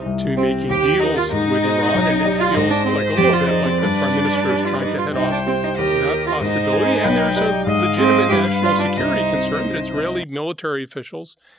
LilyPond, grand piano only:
\new Staff \with { instrumentName = "Grand piano" } { \time 2/4 \key c \minor \tempo 4 = 94 c,8 <g' c''>8 ees,8 <g' bes'>8 | aes,8 <aes' c''>8 b,,8 <g' d''>8 | aes,8 <aes' c''>8 f,8 <aes' c''>8 | g,8 d'8 g'8 b'8 |
c,8 <g' c''>8 ees,8 <g' bes'>8 | aes,8 <aes' c''>8 b,,8 <g' d''>8 | aes,8 <aes' c''>8 g,8 <f' d''>8 | c,8 c'8 ees'8 ees''8 | }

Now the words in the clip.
to be making deals with Iran. And it feels like a little bit like the prime minister is trying to head off that possibility. And there's a legitimate national security concern that Israeli military officials